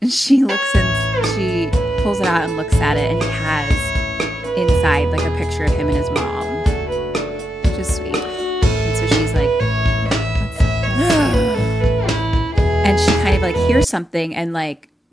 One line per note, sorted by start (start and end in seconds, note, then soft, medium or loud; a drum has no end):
0.49 1.23 C#5 loud
0.74 2.68 A1 medium
0.74 1.23 A2 medium
0.74 1.22 E3 medium
0.74 1.24 A3 medium
0.74 1.24 C#4 medium
0.74 1.26 E4 medium
0.74 kick loud
0.74 closed hi-hat medium
1.00 closed hi-hat medium
1.22 1.73 E3 medium
1.22 1.72 A3 medium
1.22 1.74 C#4 medium
1.22 1.72 A4 medium
1.22 cross-stick loud
1.22 closed hi-hat medium
1.26 1.74 E4 medium
1.48 closed hi-hat medium
1.72 2.22 A2 medium
1.72 2.20 E3 medium
1.72 2.20 A3 medium
1.72 2.21 C#4 medium
1.72 2.22 E4 medium
1.72 2.25 B4 medium
1.72 kick medium
1.72 closed hi-hat medium
1.98 kick medium
1.98 closed hi-hat medium
2.20 2.46 E3 soft
2.20 2.46 A3 medium
2.20 2.46 C#4 medium
2.20 2.45 E4 medium
2.20 2.69 A4 medium
2.20 cross-stick loud
2.20 closed hi-hat medium
2.46 2.71 A3 soft
2.46 2.71 C#4 soft
2.46 2.71 E4 soft
2.46 closed hi-hat medium
2.70 4.65 A1 medium
2.70 3.20 A2 medium
2.70 3.19 E3 medium
2.70 3.20 A3 medium
2.70 3.21 C#4 medium
2.70 3.23 E4 medium
2.70 2.94 A4 medium
2.70 kick loud
2.70 closed hi-hat medium
2.92 3.22 B4 medium
2.97 closed hi-hat medium
3.20 3.45 E3 medium
3.20 3.46 A3 medium
3.20 3.46 C#4 medium
3.20 3.45 E4 medium
3.20 4.43 C#5 loud
3.20 cross-stick loud
3.20 closed hi-hat medium
3.46 3.69 A3 soft
3.46 3.69 C#4 soft
3.46 3.70 E4 soft
3.46 closed hi-hat medium
3.69 4.18 A2 medium
3.69 4.17 E3 medium
3.69 4.18 A3 medium
3.69 4.19 C#4 medium
3.69 4.19 E4 medium
3.69 kick loud
3.69 closed hi-hat medium
3.95 kick medium
3.95 closed hi-hat soft
4.18 4.43 E3 medium
4.18 4.44 A3 medium
4.18 4.44 C#4 medium
4.18 4.42 E4 medium
4.18 cross-stick loud
4.18 closed hi-hat medium
4.44 4.70 A3 soft
4.44 4.69 C#4 soft
4.44 4.68 E4 soft
4.44 5.14 B4 medium
4.44 closed hi-hat medium
4.68 6.61 E1 medium
4.68 5.18 E2 medium
4.68 5.18 B2 medium
4.68 5.16 E3 medium
4.68 5.17 G#3 medium
4.68 5.18 B3 medium
4.68 5.19 E4 medium
4.68 kick loud
4.68 closed hi-hat medium
4.93 closed hi-hat medium
5.17 5.67 E3 medium
5.17 5.67 G#3 medium
5.17 5.67 B3 medium
5.17 5.68 E4 medium
5.17 5.69 G#4 medium
5.17 cross-stick loud
5.17 closed hi-hat medium
5.42 closed hi-hat medium
5.67 6.16 E2 medium
5.67 6.16 B2 medium
5.67 6.15 E3 medium
5.67 6.16 G#3 medium
5.67 6.17 B3 medium
5.67 6.17 E4 medium
5.67 6.17 B4 medium
5.67 kick medium
5.67 closed hi-hat medium
5.92 kick medium
5.92 closed hi-hat medium
6.16 6.40 E3 medium
6.16 6.41 G#3 soft
6.16 6.40 B3 medium
6.16 6.39 E4 medium
6.16 6.67 G#4 medium
6.16 cross-stick loud
6.16 closed hi-hat medium
6.40 6.64 E3 soft
6.40 6.64 G#3 soft
6.40 6.65 B3 soft
6.40 6.65 E4 soft
6.40 closed hi-hat medium
6.64 8.59 F#1 medium
6.64 7.13 F#3 medium
6.64 7.14 A3 medium
6.64 7.15 D4 medium
6.64 7.15 F#4 medium
6.64 6.88 A4 medium
6.64 kick loud
6.64 closed hi-hat medium
6.89 7.16 B4 medium
6.89 closed hi-hat medium
7.14 7.39 F#3 soft
7.14 7.39 A3 medium
7.14 7.39 D4 medium
7.14 7.37 F#4 medium
7.14 8.11 A4 medium
7.14 cross-stick loud
7.14 closed hi-hat medium
7.38 7.62 A3 soft
7.38 7.63 D4 soft
7.38 7.63 F#4 soft
7.38 closed hi-hat medium
7.62 8.11 F#3 medium
7.62 8.13 A3 medium
7.62 8.13 D4 medium
7.62 8.13 F#4 medium
7.62 kick loud
7.62 closed hi-hat medium
7.89 kick medium
7.89 closed hi-hat medium
8.12 8.37 F#3 medium
8.12 8.38 A3 medium
8.12 8.37 D4 medium
8.12 8.63 F#4 medium
8.12 8.35 F#4 medium
8.12 cross-stick loud
8.12 closed hi-hat medium
8.36 8.61 A3 soft
8.36 8.62 D4 medium
8.36 8.62 F#4 medium
8.36 closed hi-hat medium
8.61 9.46 A1 medium
8.61 9.11 A2 medium
8.61 9.09 E3 medium
8.61 9.09 A3 medium
8.61 9.09 C#4 medium
8.61 9.11 E4 medium
8.61 9.35 A4 loud
8.61 kick loud
8.61 crash medium
9.09 9.60 E3 medium
9.09 9.59 A3 medium
9.09 9.60 C#4 medium
9.09 9.61 E4 medium
9.09 snare loud
9.09 open hi-hat soft
9.35 9.61 B4 medium
9.35 kick medium
9.59 10.44 A1 loud
9.59 10.10 A2 medium
9.59 10.08 E3 medium
9.59 10.08 A3 medium
9.59 10.09 C#4 medium
9.59 10.10 E4 medium
9.59 10.07 C#5 medium
9.59 open hi-hat soft
9.86 kick medium
10.07 10.58 E3 medium
10.07 10.58 A3 medium
10.07 10.59 C#4 medium
10.07 10.60 E4 medium
10.07 10.55 E5 loud
10.07 snare loud
10.07 open hi-hat soft
10.35 kick medium
10.58 11.43 A1 medium
10.58 11.08 A2 medium
10.58 11.07 E3 medium
10.58 11.08 A3 medium
10.58 11.09 C#4 medium
10.58 11.11 E4 medium
10.58 10.85 E5 loud
10.58 kick loud
10.58 open hi-hat soft
10.83 11.34 C#5 medium
11.08 11.57 E3 medium
11.08 11.57 A3 medium
11.08 11.58 C#4 medium
11.08 11.59 E4 medium
11.08 snare loud
11.08 open hi-hat soft
11.33 11.56 B4 medium
11.33 kick medium
11.54 12.07 A2 medium
11.54 12.06 E3 medium
11.54 11.82 A4 medium
11.58 12.41 A1 loud
11.58 12.08 A3 medium
11.58 12.08 C#4 medium
11.58 12.08 E4 medium
11.58 open hi-hat soft
11.80 12.08 B4 medium
11.80 kick medium
12.07 12.55 E3 medium
12.07 12.57 A3 medium
12.07 12.57 C#4 medium
12.07 12.54 E4 medium
12.07 12.57 E4 medium
12.07 snare loud
12.07 open hi-hat soft
12.33 kick medium
12.54 13.40 E1 medium
12.54 13.05 E2 medium
12.54 13.06 B2 medium
12.54 13.04 E3 medium
12.54 13.06 G#3 medium
12.54 13.07 B3 medium
12.54 13.07 E4 medium
12.54 13.30 G#4 loud
12.54 kick loud
12.54 open hi-hat soft
13.05 13.31 E3 medium
13.05 13.30 G#3 medium
13.05 13.30 B3 medium
13.05 13.28 E4 medium
13.05 snare loud
13.05 open hi-hat soft
13.28 13.54 G#3 soft
13.28 13.55 B3 soft
13.28 13.55 E4 soft
13.28 13.56 A4 medium
13.28 kick medium
13.33 13.54 E3 soft
13.54 13.85 E1 loud
13.54 13.85 E2 medium
13.54 13.85 B2 medium
13.54 13.85 E3 medium
13.54 13.85 G#3 medium
13.54 13.85 B3 medium
13.54 13.85 E4 medium
13.54 13.85 B4 loud
13.54 open hi-hat medium
13.81 kick medium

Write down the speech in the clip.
And she looks and she pulls it out and looks at it, and he has inside like a picture of him and his mom, which is sweet. And so she's like, "Ugh, "That's that's sweet." And she kind of like hears something and like